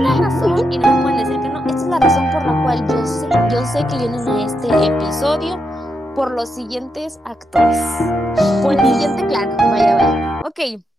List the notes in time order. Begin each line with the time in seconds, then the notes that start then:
Already playing: F2 A#5
0.08 C3
0.46 F3
0.84 C4 G#5
1.26 G#4
1.66 C4
2.02 F2 G5
2.45 D#3
2.89 C4 A4
3.31 A#1 F5
3.79 D3
4.27 C4 G#4
4.70 D#2 D#3 A#3 D#5
4.74 G4
7.56 D#2 F5
8.00 A#2
8.38 G3 D#5
8.79 A#3 G5
9.22 G4
9.59 A#3 G#5
9.80 F5
9.99 D#2 G5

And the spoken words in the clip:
la razón, y no me pueden decir que no, esta es la razón por la cual yo sé, yo sé que vienen a este episodio por los siguientes actores. Por el siguiente clan, vaya, vaya. Ok,